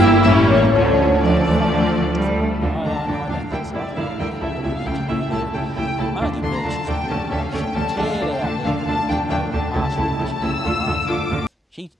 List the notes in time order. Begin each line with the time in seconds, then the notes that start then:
Already playing: G1 G2 A#3 E4
0.01 E4 E5
0.23 A1 A2 G3 C#4 E4 E5
0.48 A#3 C#4 C#5
0.72 D2 D3 F3 A3 C#4 C#5
1.20 F3 A3 D4 D5
1.44 E3
1.68 D3
1.92 F3
2.15 G3
2.39 A3
2.62 D2 D3 A3 D4 F4 A4
2.84 D2 D3 A3 D4 F4 A4 A#5
2.96 A5
3.07 D2 D3 A3 D4 F4 A4 G5
3.29 D2 D3 A3 D4 F4 A4 F5
3.51 D2 D3 G3 E4 A#4 G5
3.74 D2 D3 G3 E4 A#4 D5
3.87 E5
3.96 D2 D3 G3 E4 A#4 F5
4.18 D2 D3 G3 E4 A#4 G5
4.40 C#2 C#3 A3 E4 G4 A4 E5
4.62 C#2 C#3 A3 E4 G4 A4 E5
4.75 F5
4.85 C#2 C#3 A3 E4 G4 A4 G5
5.07 C#2 C#3 A3 E4 G4 A4 E5
5.20 E5
5.29 C#2 C#3 A3 E4 G4 A4 A5
5.52 C#2 C#3 A3 E4 G4 A4 G5
5.75 C#2 C#3 A3 E4 G4 A4 G5
5.98 C#2 C#3 A3 E4 G4 A4 A5
6.21 D2 D3 A3 D4 F4 A4
6.42 D2 D3 A3 D4 F4 A4 C6
6.54 A#5
6.64 D2 D3 A3 D4 F4 A4 A5
6.87 D2 D3 A3 D4 F4 A4 G5
7.09 D2 D3 A3 C#4 G4 A4 A5
7.31 D2 D3 A3 C#4 G4 A4 E5
7.41 F5
7.52 D2 D3 A3 C#4 G4 A4 G5
7.75 D2 D3 A3 C#4 G4 A4 A5
7.97 D2 D3 A3 D4 F4 A4 F5
8.20 D2 D3 A3 D4 F4 A4 F5
8.31 G5
8.41 D2 D3 A3 D4 F4 A4 A5
8.65 D2 D3 A3 D4 F4 A4 F5
8.75 F5
8.86 D2 D3 A3 D4 F4 A4 A5
9.08 D2 D3 A3 D4 F4 A4 G5
9.28 D2 D3 A3 D4 F4 A4 G5
9.51 D2 D3 A3 D4 F4 A4 A5
9.73 C#2 C#3 A3 E4 G4 A4 A5
9.96 C#2 C#3 A3 E4 G4 A4
10.19 C#2 C#3 A3 E4 G4 A4
10.41 C#2 C#3 A3 E4 G4 A4 E6
10.65 D2 D3 A3 F4 A4
10.86 D2 D3 A3 F4 A4
11.08 D2 D3 A3 F4 A4 D6
11.30 D2 D3 A3 F4 A4